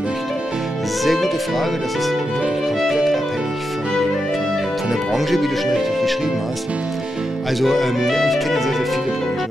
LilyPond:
<<
  \new Staff \with { instrumentName = "Fiddle" } { \time 12/8 \key a \dorian \tempo 4. = 126 c''8. d''16 c''8 a'8. a'16 b'8 c''8. d''16 c''8 b'8 a'8 a'8 | b'8. a'16 b'16. d''32 c''8 d''8 e''8 d''8. c''16 b'8 a'4. | b'8. c''16 d''8 e''8. d''16 b'8 a'8 b'8 c''8 b'8 b'8 d''8 | c''2 r1 |
b'8. c''16 d''8 e''8. d''16 b'8 a'8 b'8 c''8 c''8 b'8 fis'8 | }
  \new Staff \with { instrumentName = "Flute" } { \time 12/8 \key a \dorian r1. | r1. | b'4 d''8 e''8. d''16 b'8 a'8 b'8 c''8 b'8 b'8 d''8 | c''2 r1 |
b'8. c''16 d''8 e''8. d''16 b'8 a'8 b'8 c''8 c''8 b'8 fis'8 | }
  \new Staff \with { instrumentName = "Steel-string acoustic guitar" } { \time 12/8 \key a \dorian <c e a c' e' a'>4 <a c' e' a'>8 <c e a c' e' a'>4 <a c' e' a'>8 <c e a c' e' a'>4 <a c' e' a'>8 <c e a c' e' a'>4 <a c' e' a'>8 | <d a d' fis' a'>4 <a d' fis' a'>8 <d a d' fis' a'>4 <d' fis' a'>8 <d a d' fis' a'>4 <a d' fis' a'>8 <d a d' fis' a'>4 <d' fis' a'>8 | <g d' g' b'>4 <g d' g' b'>8 <g d' g' b'>4 <d' g' b'>8 <g d' g' b'>4 <g d' g' b'>8 <g d' g' b'>4 <d' g' b'>8 | <a, e a c' e' a'>4 <a c' e' a'>8 <a, e a c' e' a'>4 <a c' e' a'>8 <a, e a c' e' a'>4 <a c' e' a'>8 <a, e a c' e' a'>4 <a c' e' a'>8 |
<d a c' fis' a'>4 <a c' fis' a'>8 <d a c' fis' a'>4 <c' fis' a'>8 <d a c' fis' a'>4 <a c' fis' a'>8 <d a c' fis' a'>4 <c' fis' a'>8 | }
>>